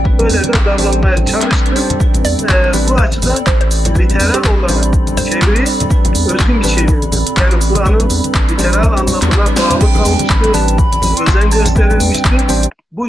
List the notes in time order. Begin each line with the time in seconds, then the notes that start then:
Already playing: A1 C4 A4 D5 G5
0.04 G3 C4 D4 B4, kick
0.19 A1, closed hi-hat, low conga
0.30 E2, open hi-hat
0.43 closed hi-hat, high conga
0.54 A1, kick, clap
0.77 A1 G3 C4 D4 C5, open hi-hat
0.93 closed hi-hat
1.03 kick
1.17 A1, closed hi-hat, high conga
1.26 open hi-hat, low conga
1.41 G3 C4 D4 B4, clap, closed hi-hat
1.52 kick, clap, high conga
1.65 G3 C4 D4 B4, closed hi-hat
1.75 G3 C4 D4 C5, open hi-hat
1.90 closed hi-hat, high conga, low conga
1.99 G3 C4 D4 B4 B5, kick, cabasa
2.14 A1, closed hi-hat, muted conga, low conga, cabasa
2.25 E2 D5, open hi-hat, cabasa
2.38 closed hi-hat, high conga, cabasa
2.49 A1, kick, clap, cabasa
2.64 muted conga
2.73 A1 G3 C4 D4 B4, open hi-hat, high conga, cabasa
2.88 closed hi-hat, cabasa
2.98 C5, kick, muted conga, cabasa
3.12 closed hi-hat, high conga, cabasa
3.22 A1, open hi-hat, low conga, cabasa
3.36 closed hi-hat, cabasa
3.46 A1 C5, kick, clap, muted conga, high conga, cabasa
3.61 C5, closed hi-hat
3.71 open hi-hat, cabasa
3.85 closed hi-hat, muted conga, high conga, low conga, cabasa
3.94 G3 C4 D4 B4, kick, cabasa
4.10 A1, closed hi-hat, low conga, cabasa
4.20 E2, open hi-hat, cabasa
4.34 G4, closed hi-hat, muted conga, high conga, cabasa
4.44 A1, kick, clap, cabasa
4.68 A1 G3 C4 D4 C5, open hi-hat, muted conga, cabasa
4.83 closed hi-hat, cabasa
4.93 kick, cabasa
5.07 closed hi-hat, high conga, cabasa
5.17 C5, open hi-hat, muted conga, low conga, cabasa
5.32 closed hi-hat, cabasa
5.41 kick, clap, high conga, cabasa
5.56 closed hi-hat, muted conga
5.66 open hi-hat, cabasa
5.80 closed hi-hat, high conga, low conga, cabasa
5.90 G3 C4 D4 B4, kick, cabasa
6.05 A1, closed hi-hat, muted conga, low conga, cabasa
6.15 E2, open hi-hat, cabasa
6.29 closed hi-hat, high conga, cabasa
6.39 A1, kick, clap, muted conga, cabasa
6.63 A1 G3 C4 D4 B4, open hi-hat, high conga, cabasa
6.78 closed hi-hat, cabasa
6.88 kick, muted conga, cabasa
7.02 closed hi-hat, high conga, cabasa
7.12 A1, open hi-hat, low conga, cabasa
7.27 closed hi-hat, muted conga, cabasa
7.37 A1, kick, clap, high conga, cabasa
7.51 closed hi-hat
7.61 open hi-hat, cabasa
7.75 closed hi-hat, muted conga, high conga, low conga, cabasa
7.85 G3 C4 D4 B4, kick, cabasa
8.00 A1, closed hi-hat, low conga, cabasa
8.09 E2, open hi-hat, muted conga, cabasa
8.24 closed hi-hat, high conga, cabasa
8.34 A1, kick, clap, cabasa
8.49 closed hi-hat, cabasa
8.58 A1 G3 C4 D4 C5, open hi-hat, muted conga, cabasa
8.73 closed hi-hat, cabasa
8.83 kick, cabasa
8.97 closed hi-hat, muted conga, high conga, cabasa
9.07 open hi-hat, low conga, cabasa
9.21 E2 G3 C4 D4 B4, clap, closed hi-hat, cabasa
9.32 kick, clap, high conga, cabasa
9.46 G3 C4 D4 B4, closed hi-hat, muted conga, cabasa
9.56 G3 C4 D4 C5, snare, open hi-hat, cabasa
9.70 closed hi-hat, high conga, low conga, cabasa
9.80 G3 C4 D4 B4 D5 G5, kick, crash, cabasa
9.95 A1, muted conga, low conga, cabasa
10.05 E2, open hi-hat, cabasa
10.19 closed hi-hat, high conga, cabasa
10.30 A1 B5, kick, clap, cabasa
10.44 closed hi-hat, muted conga
10.53 A1 G3 C4 D4 B4 A5, open hi-hat, high conga, cabasa
10.68 closed hi-hat, cabasa
10.78 B5, kick, muted conga, cabasa
10.92 closed hi-hat, high conga, cabasa
11.02 A1, open hi-hat, low conga, cabasa
11.17 C6, closed hi-hat, cabasa
11.27 A1, kick, clap, muted conga, high conga, cabasa
11.41 closed hi-hat
11.51 A5, open hi-hat, cabasa
11.65 closed hi-hat, muted conga, high conga, low conga, cabasa
11.75 G3 C4 D4 B4 G5, kick, cabasa
11.90 A1, low conga, cabasa
12.00 E2, open hi-hat, cabasa
12.14 closed hi-hat, muted conga, high conga, cabasa
12.25 A1, kick, clap, cabasa
12.39 closed hi-hat
12.48 A1 G3 C4 D4 C5, open hi-hat, muted conga, cabasa
12.63 closed hi-hat, cabasa